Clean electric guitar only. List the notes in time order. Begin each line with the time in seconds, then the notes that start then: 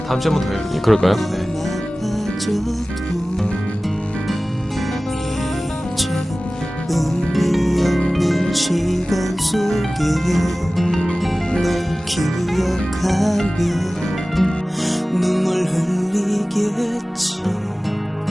7.54 A#4
7.85 C5
8.15 D#5
8.31 C5
9.38 B5
9.54 G5
9.70 F5
9.84 G5
10.00 F5
10.16 C5
10.94 A#5
11.09 C6
11.25 G5
11.41 F5
11.57 G5
12.48 A#4
12.64 C5
12.79 D#5
13.09 G5
13.40 F5
13.55 D#5
13.70 B4
14.18 F5
14.32 F5